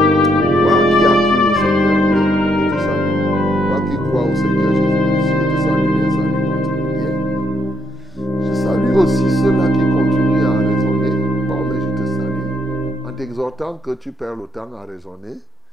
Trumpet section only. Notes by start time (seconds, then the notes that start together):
Already playing: G4
0.41 D5
1.55 C5
2.12 A#4
2.71 C5
3.32 B4
3.97 C5
8.16 C5